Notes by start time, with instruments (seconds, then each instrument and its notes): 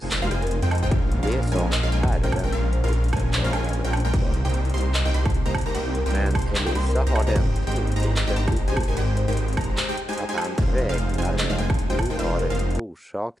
Already playing: detuned saw bass F1, supersaw synth G#3 D#4 F4 C5 G#5, synth pluck G#5
0.11 clap, closed hi-hat
0.22 detuned saw bass F1, supersaw synth G#3 D#4 F4 C5 F5, synth pluck F5
0.31 detuned saw bass F1, supersaw synth G#3 D#4 F4 C5 G#5, synth pluck G#5, closed hi-hat
0.42 marimba A#4, closed hi-hat
0.47 closed hi-hat
0.51 marimba A#4, closed hi-hat
0.62 detuned saw bass F2, supersaw synth G#3 D#4 F4 C5 G5, synth pluck G5, closed hi-hat
0.71 marimba D#5, closed hi-hat, high woodblock
0.75 closed hi-hat
0.78 closed hi-hat
0.83 detuned saw bass F1, supersaw synth G#3 D#4 F4 C5 G5, marimba C5, synth pluck G5
0.91 detuned saw bass A#1, supersaw synth G#3 C#4 F4 A#4 F5, synth pluck F5, kick, closed hi-hat
1.12 closed hi-hat
1.23 detuned saw bass A#1, supersaw synth G#3 C#4 F4 A#4 F5, synth pluck F5, closed hi-hat
1.27 closed hi-hat
1.32 closed hi-hat
1.43 closed hi-hat
1.47 closed hi-hat
1.52 detuned saw bass A#1, supersaw synth G#3 C#4 F4 A#4 G#5, synth pluck G#5, closed hi-hat
1.56 closed hi-hat
1.59 closed hi-hat
1.72 marimba D#5, clap, closed hi-hat
1.83 detuned saw bass A#1, supersaw synth G#3 C#4 F4 A#4 F5, marimba D#5, synth pluck F5
1.92 detuned saw bass A#1, supersaw synth G#3 C#4 F4 A#4 G#5, synth pluck G#5, closed hi-hat
2.03 kick, closed hi-hat, high woodblock
2.08 closed hi-hat
2.12 closed hi-hat
2.23 detuned saw bass A#1, supersaw synth G#3 C#4 F4 A#4 G5, marimba C5, synth pluck G5, closed hi-hat
2.32 kick, closed hi-hat, high woodblock
2.36 closed hi-hat
2.39 closed hi-hat
2.44 detuned saw bass A#1, supersaw synth G#3 C#4 F4 A#4 G5, marimba A#4, synth pluck G5
2.52 detuned saw bass A#1, supersaw synth G#3 C#4 F4 A#4 F5, marimba A#4, synth pluck F5, closed hi-hat
2.73 marimba C5, closed hi-hat
2.84 detuned saw bass A#1, supersaw synth G#3 C#4 F4 A#4 F5, marimba A#4, synth pluck F5, closed hi-hat
2.88 closed hi-hat
2.93 closed hi-hat
3.04 closed hi-hat
3.08 closed hi-hat
3.13 detuned saw bass A#1, supersaw synth G#3 C#4 F4 A#4 G#5, synth pluck G#5, kick, closed hi-hat, high woodblock
3.17 closed hi-hat
3.20 closed hi-hat
3.33 marimba C5, clap, closed hi-hat
3.44 detuned saw bass A#1, supersaw synth G#3 C#4 F4 A#4 F5, marimba C5, synth pluck F5
3.53 detuned saw bass A#1, supersaw synth G#3 C#4 F4 A#4 G#5, synth pluck G#5, closed hi-hat, high woodblock
3.64 closed hi-hat
3.69 closed hi-hat
3.73 closed hi-hat
3.85 detuned saw bass A#1, supersaw synth G#3 C#4 F4 A#4 G5, synth pluck G5, closed hi-hat
3.93 closed hi-hat, high woodblock
3.97 closed hi-hat
4.00 closed hi-hat
4.05 detuned saw bass A#1, supersaw synth G#3 C#4 F4 A#4 G5, synth pluck G5
4.14 detuned saw bass C2, supersaw synth A#3 D#4 G4 C5 G5, synth pluck G5, kick, closed hi-hat, crash
4.34 closed hi-hat
4.45 detuned saw bass C2, supersaw synth A#3 D#4 G4 C5 G5, synth pluck G5, closed hi-hat
4.49 closed hi-hat
4.54 closed hi-hat
4.65 closed hi-hat
4.69 closed hi-hat
4.74 detuned saw bass C2, supersaw synth A#3 D#4 G4 C5 C6, synth pluck C6, closed hi-hat
4.78 closed hi-hat
4.81 closed hi-hat
4.94 marimba D#5, clap, closed hi-hat
5.05 detuned saw bass C2, supersaw synth A#3 D#4 G4 C5 G5, marimba D#5, synth pluck G5
5.14 detuned saw bass C2, supersaw synth A#3 D#4 G4 C5 C6, synth pluck C6, closed hi-hat
5.26 kick, closed hi-hat, high woodblock
5.30 closed hi-hat
5.34 closed hi-hat
5.46 detuned saw bass C2, supersaw synth A#3 D#4 G4 C5 A#5, marimba C5, synth pluck A#5, closed hi-hat
5.54 kick, closed hi-hat, high woodblock
5.58 closed hi-hat
5.61 closed hi-hat
5.66 detuned saw bass C2, supersaw synth A#3 D#4 G4 C5 A#5, marimba A#4, synth pluck A#5
5.75 detuned saw bass C2, supersaw synth A#3 D#4 G4 C5 G5, marimba A#4, synth pluck G5, closed hi-hat, crash
5.95 marimba A#4, closed hi-hat
6.06 detuned saw bass C2, supersaw synth A#3 D#4 G4 C5 G5, marimba A#4, synth pluck G5, closed hi-hat
6.10 closed hi-hat
6.15 closed hi-hat
6.26 closed hi-hat
6.31 closed hi-hat
6.35 detuned saw bass C2, supersaw synth A#3 D#4 G4 C5 C6, synth pluck C6, kick, closed hi-hat, high woodblock
6.39 closed hi-hat
6.42 closed hi-hat
6.55 clap, closed hi-hat
6.66 detuned saw bass C2, supersaw synth A#3 D#4 G4 C5 G5, synth pluck G5
6.75 detuned saw bass C2, supersaw synth A#3 D#4 G4 C5 C6, synth pluck C6, closed hi-hat
6.86 marimba A#4, closed hi-hat
6.91 closed hi-hat
6.95 marimba A#4, closed hi-hat
7.07 detuned saw bass C2, supersaw synth A#3 D#4 G4 C5 A#5, synth pluck A#5, closed hi-hat
7.16 marimba D#5, closed hi-hat, high woodblock
7.19 closed hi-hat
7.22 closed hi-hat
7.27 detuned saw bass C2, supersaw synth A#3 D#4 G4 C5 A#5, marimba C5, synth pluck A#5
7.36 detuned saw bass G#1, supersaw synth G#3 D#4 G4 C5 G5, synth pluck G5, kick, closed hi-hat, crash
7.56 closed hi-hat
7.67 detuned saw bass G#1, supersaw synth G#3 D#4 G4 C5 G5, synth pluck G5, closed hi-hat
7.72 closed hi-hat
7.76 closed hi-hat
7.87 closed hi-hat
7.92 closed hi-hat
7.96 detuned saw bass G#1, supersaw synth G#3 D#4 G4 C5 A#5, synth pluck A#5, closed hi-hat
8.00 closed hi-hat
8.03 closed hi-hat
8.16 marimba D#5, clap, closed hi-hat
8.27 detuned saw bass G#1, supersaw synth G#3 D#4 G4 C5 G5, marimba D#5, synth pluck G5
8.36 detuned saw bass G#1, supersaw synth G#3 D#4 G4 C5 A#5, synth pluck A#5, closed hi-hat
8.48 kick, closed hi-hat, high woodblock
8.52 closed hi-hat
8.56 closed hi-hat
8.68 detuned saw bass G#1, supersaw synth G#3 D#4 G4 C5 G#5, marimba C5, synth pluck G#5, closed hi-hat
8.77 kick, closed hi-hat, high woodblock
8.80 closed hi-hat
8.83 closed hi-hat
8.88 detuned saw bass G#1, supersaw synth G#3 D#4 G4 C5 G#5, marimba A#4, synth pluck G#5
8.97 detuned saw bass G#1, supersaw synth G#3 D#4 G4 C5 G5, marimba A#4, synth pluck G5, closed hi-hat, crash
9.17 marimba C5, closed hi-hat
9.28 detuned saw bass G#1, supersaw synth G#3 D#4 G4 C5 G5, marimba A#4, synth pluck G5, closed hi-hat
9.33 closed hi-hat
9.37 closed hi-hat
9.48 closed hi-hat
9.53 closed hi-hat
9.57 detuned saw bass G#1, supersaw synth G#3 D#4 G4 C5 A#5, synth pluck A#5, kick, closed hi-hat, high woodblock
9.61 closed hi-hat
9.64 closed hi-hat
9.77 marimba C5, clap, closed hi-hat
9.89 supersaw synth G#3 D#4 G4 C5 G5, synth pluck G5
9.97 closed hi-hat
10.09 supersaw synth G#3 D#4 G4 C5 G#5, synth pluck G#5, closed hi-hat
10.13 closed hi-hat
10.18 closed hi-hat
10.29 supersaw synth G#3 D#4 G4 C5 G#5, synth pluck G#5, closed hi-hat
10.38 closed hi-hat, high woodblock
10.41 closed hi-hat
10.44 closed hi-hat
10.58 detuned saw bass F1, supersaw synth G#3 D#4 F4 C5 F5, synth pluck F5, kick, closed hi-hat, crash
10.78 closed hi-hat
10.89 detuned saw bass F1, supersaw synth G#3 D#4 F4 C5 F5, synth pluck F5, closed hi-hat
10.94 closed hi-hat
10.98 closed hi-hat
11.09 closed hi-hat
11.14 closed hi-hat
11.18 detuned saw bass F1, supersaw synth G#3 D#4 F4 C5 G#5, synth pluck G#5, closed hi-hat
11.22 closed hi-hat
11.25 closed hi-hat
11.38 marimba D#5, clap, closed hi-hat
11.50 detuned saw bass F1, supersaw synth G#3 D#4 F4 C5 F5, marimba D#5, synth pluck F5
11.59 detuned saw bass F1, supersaw synth G#3 D#4 F4 C5 G#5, synth pluck G#5, closed hi-hat
11.70 kick, closed hi-hat, high woodblock
11.74 closed hi-hat
11.79 closed hi-hat
11.90 detuned saw bass F1, supersaw synth G#3 D#4 F4 C5 G5, marimba C5, synth pluck G5, closed hi-hat
11.99 kick, closed hi-hat, high woodblock
12.03 closed hi-hat
12.05 closed hi-hat
12.10 detuned saw bass F1, supersaw synth G#3 D#4 F4 C5 G5, marimba A#4, synth pluck G5
12.19 detuned saw bass F1, supersaw synth G#3 D#4 F4 C5 F5, marimba A#4, synth pluck F5, closed hi-hat, crash
12.39 marimba A#4, closed hi-hat
12.50 detuned saw bass F1, supersaw synth G#3 D#4 F4 C5 F5, marimba A#4, synth pluck F5, closed hi-hat
12.55 closed hi-hat
12.59 closed hi-hat
12.71 closed hi-hat
12.75 closed hi-hat